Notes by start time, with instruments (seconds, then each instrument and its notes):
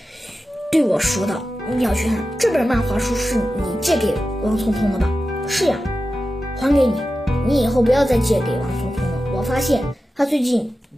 0.47 flugelhorn D5
1.03 upright bass G1, harp B3, flugelhorn B4
1.59 harp G4, flugelhorn A4
1.88 upright bass D2, harp B3
2.16 harp G4
2.44 harp B3, flugelhorn G4
2.73 upright bass G1, harp G4, flugelhorn B4
3.01 harp B3
3.30 harp G4
3.58 upright bass D2, harp D4, flugelhorn A4
3.87 harp G4
4.15 upright bass G1, harp B3, flugelhorn G4
4.72 flugelhorn F4, harp G4
5.00 upright bass D2, harp B3, flugelhorn G4
5.28 harp G4
5.57 harp B3, flugelhorn F4
5.85 upright bass G1, harp G4, flugelhorn G4
6.13 harp B3
6.42 harp G4
6.70 upright bass D2, harp D4, flugelhorn D5
6.98 harp G4
7.27 upright bass E1, harp B3, flugelhorn B4
7.84 harp G4, flugelhorn A4
8.12 upright bass B1, harp B3
8.40 harp G4
8.68 harp B3, flugelhorn G4
8.97 upright bass E1, harp G4, flugelhorn B4
9.25 harp B3
9.54 harp G4
9.82 upright bass B1, harp D4, flugelhorn A4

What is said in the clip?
对我说道：“鸟圈，这本漫画书是你借给王聪聪的吧？”“是呀，还给你。你以后不要再借给王聪聪了。我发现他最近……”